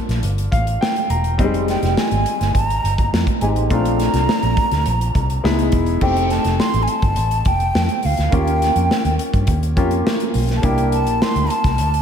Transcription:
Already playing: grand piano A#3 D4 F4 A4
0.09 fingered electric bass A#1, snare, closed hi-hat
0.23 fingered electric bass G1, closed hi-hat
0.38 closed hi-hat
0.52 fingered electric bass A1, grand piano F5, kick, closed hi-hat
0.67 closed hi-hat
0.81 grand piano G5, snare
0.96 closed hi-hat
1.10 fingered electric bass E1, grand piano A#5, closed hi-hat
1.24 closed hi-hat
1.39 fingered electric bass F1, grand piano G3 C4 D#4, kick, closed hi-hat
1.44 grand piano G#3
1.54 closed hi-hat
1.68 flute G5, snare, closed hi-hat
1.82 fingered electric bass F1, snare, closed hi-hat
1.97 flute G#5, snare
2.11 fingered electric bass G#1, closed hi-hat
2.26 closed hi-hat
2.41 fingered electric bass G1, snare, closed hi-hat
2.55 fingered electric bass G#1, flute A#5, kick, closed hi-hat
2.70 closed hi-hat
2.84 fingered electric bass G1, closed hi-hat
2.98 kick, closed hi-hat
3.13 fingered electric bass F2, snare
3.27 kick, closed hi-hat
3.41 fingered electric bass G#1, grand piano G#3 C4 D#4 G4, flute G#5, closed hi-hat
3.56 fingered electric bass A1, closed hi-hat
3.70 fingered electric bass A#1, grand piano A3 C4 D4 F4, flute A#5, kick, closed hi-hat
3.85 closed hi-hat
4.00 snare, closed hi-hat
4.13 fingered electric bass C2, snare, closed hi-hat
4.29 snare
4.43 fingered electric bass A#1, closed hi-hat
4.57 kick, closed hi-hat
4.71 fingered electric bass D2, snare, closed hi-hat
4.86 fingered electric bass A#1, closed hi-hat
5.01 closed hi-hat
5.15 fingered electric bass C2, kick, closed hi-hat
5.30 closed hi-hat
5.44 fingered electric bass C#2, grand piano G#3 B3 D#4 E4, snare
5.59 closed hi-hat
5.72 fingered electric bass E1, kick, closed hi-hat
5.86 closed hi-hat
6.01 fingered electric bass F1, grand piano A3 C4 D#4 G4, flute G5, kick, crash
6.16 closed hi-hat
6.30 flute A5, snare, closed hi-hat
6.44 fingered electric bass F1, snare, closed hi-hat
6.60 flute C6, snare
6.74 fingered electric bass A1, closed hi-hat
6.83 flute G#5
6.88 flute A5, closed hi-hat
7.02 fingered electric bass G1, kick, closed hi-hat
7.16 fingered electric bass A1, closed hi-hat
7.31 closed hi-hat
7.45 fingered electric bass F1, flute G5, kick, closed hi-hat
7.60 closed hi-hat
7.75 fingered electric bass F2, snare
7.89 closed hi-hat
8.03 fingered electric bass D2, flute F5, open hi-hat
8.17 fingered electric bass D2, snare, closed hi-hat
8.31 fingered electric bass D#2, grand piano A#3 C#4 F4 G4, flute G5, kick, closed hi-hat
8.47 closed hi-hat
8.62 snare, closed hi-hat
8.75 fingered electric bass F2, closed hi-hat
8.91 snare
9.05 fingered electric bass D#2, closed hi-hat
9.19 closed hi-hat
9.34 fingered electric bass G2, kick, closed hi-hat
9.47 fingered electric bass D#2, kick, closed hi-hat
9.63 closed hi-hat
9.76 fingered electric bass F2, grand piano A#3 C#4 F4 G4, kick, closed hi-hat
9.91 closed hi-hat
10.07 snare
10.20 closed hi-hat
10.34 fingered electric bass B1, open hi-hat
10.49 snare, closed hi-hat
10.56 flute A5
10.62 fingered electric bass C2, grand piano A#3 D4 E4 G4, flute G5, kick, closed hi-hat
10.78 closed hi-hat
10.92 flute A5, closed hi-hat
11.07 fingered electric bass A#1, closed hi-hat
11.22 flute C6, snare
11.35 fingered electric bass D2, closed hi-hat
11.50 flute A5, closed hi-hat
11.64 fingered electric bass C2, kick, snare, closed hi-hat
11.78 fingered electric bass D2, closed hi-hat
11.94 closed hi-hat

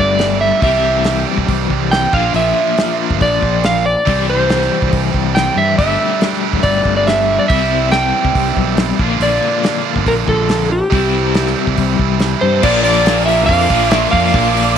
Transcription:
Already playing: fingered electric bass G1, overdriven electric guitar G3 A3 D4 G4, electric slide guitar D5
0.19 snare, open hi-hat
0.41 electric slide guitar E5
0.62 fingered electric bass C2, overdriven electric guitar C3 E3 G3 C4 G4, electric slide guitar E5, kick, open hi-hat
1.04 snare, open hi-hat
1.37 fingered electric bass C2, kick
1.48 fingered electric bass C2, kick, open hi-hat
1.70 fingered electric bass C2, kick
1.91 electric slide guitar G5, snare, open hi-hat
2.13 fingered electric bass A#1, overdriven electric guitar A#2 F3 A#3 D4 F4, electric slide guitar F5, kick
2.34 fingered electric bass A#1, electric slide guitar E5, open hi-hat
2.78 snare, open hi-hat
3.10 fingered electric bass G1, kick
3.21 fingered electric bass A#1, electric slide guitar D5, kick, open hi-hat
3.42 fingered electric bass A#1, kick
3.64 electric slide guitar F5, snare, open hi-hat
3.86 electric slide guitar D5
4.06 fingered electric bass C2, overdriven electric guitar C3 E3 G3 C4 G4, kick, open hi-hat
4.30 electric slide guitar C5
4.49 snare, open hi-hat
4.62 snare
4.82 fingered electric bass C2, kick
4.93 fingered electric bass C2, kick, open hi-hat
5.14 fingered electric bass C2, kick
5.35 electric slide guitar G5, snare, open hi-hat
5.56 fingered electric bass G2, electric slide guitar E5
5.78 fingered electric bass G1, overdriven electric guitar G3 A3 D4 G4, electric slide guitar E5, kick, open hi-hat
6.21 snare, open hi-hat
6.33 snare
6.53 fingered electric bass E1, kick
6.63 fingered electric bass G1, electric slide guitar D5, kick, open hi-hat
6.85 fingered electric bass G1, kick
6.97 electric slide guitar D5
7.07 electric slide guitar E5, snare, open hi-hat
7.39 electric slide guitar D5
7.48 fingered electric bass C2, overdriven electric guitar C3 G3 C4, distorted electric guitar E3, electric slide guitar E5, kick, open hi-hat
7.53 overdriven electric guitar E4
7.91 electric slide guitar G5, snare, open hi-hat
8.24 fingered electric bass C2, kick
8.35 fingered electric bass C2, kick, open hi-hat
8.56 fingered electric bass B1, kick
8.77 snare, open hi-hat
8.99 fingered electric bass A#1, overdriven electric guitar A#2 D3 F3 A#3 F4, distorted electric guitar D4, kick
9.20 fingered electric bass A#1, electric slide guitar D5, open hi-hat
9.64 snare, open hi-hat
9.96 fingered electric bass G1, kick
10.06 fingered electric bass A#1, electric slide guitar A#4, kick, open hi-hat
10.28 fingered electric bass A#1, electric slide guitar A4, kick
10.49 snare, open hi-hat
10.72 electric slide guitar G4
10.91 fingered electric bass C2, overdriven electric guitar C3 G3 C4 E4, distorted electric guitar E3, kick, open hi-hat
11.34 snare, open hi-hat
11.46 snare
11.67 fingered electric bass C2, kick
11.77 fingered electric bass C2, kick, open hi-hat
11.99 fingered electric bass C2, kick
12.20 snare, open hi-hat
12.41 fingered electric bass G2, lead electric guitar A4, electric slide guitar C5
12.62 fingered electric bass A#1, overdriven electric guitar A#2 F3 A#3, distorted electric guitar D3 F4, tonewheel organ A#3 D4 F4 D5, reed electric piano D4 F4 A#4 D5, lead electric guitar A#4, electric slide guitar D5, kick, crash
12.66 overdriven electric guitar D4
12.83 overdriven electric guitar F3 A#3 D4, reed electric piano D4 F4 A#4 D5, lead electric guitar A#4, electric slide guitar D5, open hi-hat
13.05 overdriven electric guitar A#2 F3 A#3, reed electric piano D4 F4 A#4 F5, snare, open hi-hat, tambourine
13.09 overdriven electric guitar D4
13.26 distorted electric guitar A#2 F3 A#3, reed electric piano D4 F4 A#4 D5, lead electric guitar A#4, electric slide guitar E5, open hi-hat
13.46 fingered electric bass F2, reed electric piano D4 F4 A#4 D5, lead electric guitar D5, electric slide guitar F5, kick, open hi-hat
13.69 fingered electric bass A#1, distorted electric guitar A#2 D3 F4, overdriven electric guitar F3 A#3 D4, reed electric piano D4 F4 A#4 D5, kick, open hi-hat
13.90 overdriven electric guitar A#2 F3 A#3 D4, distorted electric guitar D3 F4, reed electric piano D4 F4 A#4 D5, lead electric guitar C#5, electric slide guitar E5, snare, open hi-hat, tambourine
14.11 fingered electric bass F2, overdriven electric guitar F3 A#3 D4, reed electric piano D4 F4 A#4 D5, lead electric guitar D5, electric slide guitar F5, kick, open hi-hat
14.33 fingered electric bass A#1, overdriven electric guitar A#2 F3 A#3 D4, distorted electric guitar D3 F4, reed electric piano D4 F4 A#4 D5, kick, open hi-hat
14.54 overdriven electric guitar F3 A#3 D4, reed electric piano D4 F4 A#4 D5, open hi-hat

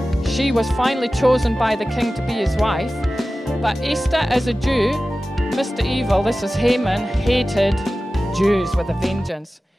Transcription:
Already playing: fingered electric bass D#2, clean electric guitar G3 C#4 F4, grand piano G3 A#3 C#4 F4 A#4, string section C#5 C#6
0.12 muted clean electric guitar stroke, kick
0.24 fingered electric bass D2, french horn section D3 F3 A3 C4 F4, grand piano A3 D4 F4 C5, clean electric guitar C4 F4 A4, string section D4 C5 F5, kick, crash
0.41 muted clean electric guitar stroke
0.54 flute A5, celesta C6, muted clean electric guitar stroke, closed hi-hat
0.69 grand piano A3 D4 F4 G4, clean electric guitar C4 F4 A4, kick
0.84 flute F5, snare, closed hi-hat
0.99 muted clean electric guitar stroke
1.12 fingered electric bass C2, grand piano A3 D4 E4 A4, clean electric guitar C4 F4 A4, flute A5, kick, snare, closed hi-hat
1.20 grand piano F4
1.28 muted clean electric guitar stroke
1.41 muted clean electric guitar stroke, kick, closed hi-hat
1.57 clean electric guitar C4 F4 C5
1.70 muted fingered electric bass stroke, closed hi-hat
1.86 fingered electric bass D2, flute F5, muted clean electric guitar stroke
2.00 muted clean electric guitar stroke, muted fingered electric bass stroke, snare, closed hi-hat
2.15 fingered electric bass C2, muted clean electric guitar stroke
2.29 clean electric guitar C4 F4 A4, flute E5, closed hi-hat
2.45 fingered electric bass D#2, muted clean electric guitar stroke, kick
2.58 fingered electric bass D2, grand piano A3 D4 F4 C5, clean electric guitar C4 F4 A4, french horn section F4, flute F5, kick, closed hi-hat
2.74 muted clean electric guitar stroke
2.88 muted clean electric guitar stroke, closed hi-hat
3.03 grand piano A3 D4 F4 A4, clean electric guitar C4 F4 A4, flute E5, kick
3.18 snare, closed hi-hat
3.33 muted clean electric guitar stroke
3.46 fingered electric bass D2, grand piano A3 D4 E4 C5, clean electric guitar C4 F4 A4, flute D5, closed hi-hat
3.54 grand piano F4
3.62 muted clean electric guitar stroke
3.75 flute C5, muted clean electric guitar stroke, closed hi-hat
3.91 clean electric guitar C4 F4 C5
4.04 muted fingered electric bass stroke, kick, closed hi-hat
4.21 fingered electric bass A1, muted clean electric guitar stroke
4.34 fingered electric bass C2, muted clean electric guitar stroke, snare, closed hi-hat
4.51 muted clean electric guitar stroke
4.63 fingered electric bass G1, french horn section G3 A#3 F4, grand piano G3 D4 F4 A#4, clean electric guitar D4 F4 A#4, string section D4 A#4 G5, flute C6, kick, closed hi-hat
4.80 muted clean electric guitar stroke
4.93 clean electric guitar D4 F4 A#4, closed hi-hat
5.09 flute A#5, muted clean electric guitar stroke
5.22 flute A5, muted clean electric guitar stroke, closed hi-hat
5.38 grand piano G3 D4 F4 A4, clean electric guitar D4 F4 A#4, kick
5.52 flute G5, snare, closed hi-hat
5.67 flute F5, muted clean electric guitar stroke
5.80 fingered electric bass A1, grand piano G3 D4 F4 B4, clean electric guitar D4 F4 A#4, flute G5, kick, closed hi-hat
5.89 grand piano C5
5.96 flute G5, muted clean electric guitar stroke
6.10 celesta A5, muted clean electric guitar stroke, kick, closed hi-hat
6.25 clean electric guitar D4 F4 C5, flute E5
6.38 muted fingered electric bass stroke, muted clean electric guitar stroke, closed hi-hat
6.42 flute D5
6.54 fingered electric bass G1, muted clean electric guitar stroke
6.68 muted clean electric guitar stroke, muted fingered electric bass stroke, snare, closed hi-hat
6.84 fingered electric bass A1, flute F5, muted clean electric guitar stroke
6.97 clean electric guitar D4 F4 A#4, closed hi-hat
7.13 fingered electric bass G#1, muted clean electric guitar stroke, kick, snare
7.25 fingered electric bass G1, grand piano G3 D4 F4 A#4, clean electric guitar D4 F4 A#4, kick, closed hi-hat
7.30 flute G5
7.42 flute F5, muted clean electric guitar stroke
7.56 flute A5, muted clean electric guitar stroke, closed hi-hat
7.71 grand piano G3 D4 F4 G4, clean electric guitar D4 F4 A#4, kick
7.85 snare, closed hi-hat
8.01 muted clean electric guitar stroke
8.14 fingered electric bass A#1, grand piano G3 D4 F4 A4, clean electric guitar D4 F4 A#4, celesta G5, flute A#5, kick, snare, open hi-hat
8.23 grand piano A#4
8.30 flute C6, muted clean electric guitar stroke
8.44 celesta F5, flute D6, muted clean electric guitar stroke, closed hi-hat
8.60 clean electric guitar D4 F4 C5
8.72 muted clean electric guitar stroke, muted fingered electric bass stroke, kick, closed hi-hat
8.77 flute A#5
8.89 fingered electric bass A#1, flute A5, muted clean electric guitar stroke
9.02 fingered electric bass F1, muted clean electric guitar stroke, snare, closed hi-hat
9.19 flute A#5, muted clean electric guitar stroke

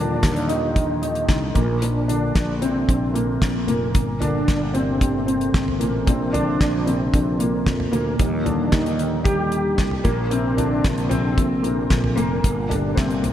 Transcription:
Already playing: fretless electric bass D#2, grand piano A#2 D3 F3 G3 A#3 D4 F4
0.23 fretless electric bass D#2, kick, snare, closed hi-hat
0.36 closed hi-hat
0.48 grand piano D#3 D#4, closed hi-hat
0.76 kick, closed hi-hat
1.02 grand piano D#3 D#4, closed hi-hat
1.15 closed hi-hat
1.29 fretless electric bass C2, kick, snare, closed hi-hat
1.54 fretless electric bass A#1, grand piano A#2 A#3, kick, closed hi-hat
1.81 grand piano F3 A#3 D4, closed hi-hat
2.08 grand piano D3 D4, closed hi-hat
2.35 fretless electric bass A#1, kick, snare, closed hi-hat
2.62 grand piano C3 C4, closed hi-hat
2.88 fretless electric bass A#1, kick, closed hi-hat
3.14 grand piano A#2 A#3, closed hi-hat
3.42 fretless electric bass A#1, kick, snare, closed hi-hat
3.67 fretless electric bass F1, grand piano A#2 A#3, closed hi-hat
3.95 fretless electric bass G1, kick, closed hi-hat
4.20 grand piano D3 D4, closed hi-hat, floor tom
4.48 fretless electric bass G1, kick, snare, closed hi-hat
4.74 grand piano C3 G3 A3 A#3 C4, closed hi-hat
5.01 kick, closed hi-hat
5.26 grand piano C3 C4, closed hi-hat
5.41 closed hi-hat
5.54 fretless electric bass G1, kick, snare, closed hi-hat
5.68 floor tom
5.80 fretless electric bass A1, grand piano A#2 A#3, closed hi-hat
6.07 fretless electric bass A#1, grand piano C3 F3 A#3 C4 D4, kick, closed hi-hat
6.33 grand piano D3 D4, closed hi-hat, floor tom
6.61 fretless electric bass A#1, kick, snare, closed hi-hat
6.86 grand piano C3 F3 A#3 C4 D4, closed hi-hat
7.14 fretless electric bass A#1, kick, closed hi-hat
7.39 grand piano A#2 A#3, closed hi-hat
7.66 fretless electric bass F2, kick, snare, closed hi-hat
7.80 floor tom
7.92 fretless electric bass D2, grand piano A#2 A#3, closed hi-hat
8.19 fretless electric bass D#2, grand piano F3 G3 D#4, kick, closed hi-hat
8.45 grand piano D3 D4, closed hi-hat, floor tom
8.72 fretless electric bass D#2, grand piano D#3 D#4, kick, snare, closed hi-hat
8.86 closed hi-hat
8.99 closed hi-hat
9.24 grand piano G3 G4, kick, closed hi-hat
9.52 closed hi-hat
9.78 fretless electric bass C2, kick, snare, closed hi-hat
9.91 floor tom
10.04 fretless electric bass A#1, grand piano A#2 A#3, kick, closed hi-hat
10.31 grand piano C3 C4, closed hi-hat
10.57 grand piano D3 D4, closed hi-hat, floor tom
10.84 fretless electric bass A#1, grand piano F3 A#3, kick, snare, closed hi-hat
10.98 closed hi-hat
11.09 grand piano C3 C4, closed hi-hat, floor tom
11.38 fretless electric bass A#1, kick, closed hi-hat
11.62 grand piano A#2 A#3, closed hi-hat
11.90 fretless electric bass A#1, kick, snare, closed hi-hat
12.04 floor tom
12.16 fretless electric bass F1, grand piano A#2 A#3, closed hi-hat
12.44 fretless electric bass G1, kick, closed hi-hat
12.69 grand piano D3 G3 A3 A#3 D4, closed hi-hat, floor tom
12.95 fretless electric bass G1, grand piano C3 C4, kick, snare, closed hi-hat
13.10 closed hi-hat
13.22 grand piano A#2 A#3, closed hi-hat, floor tom

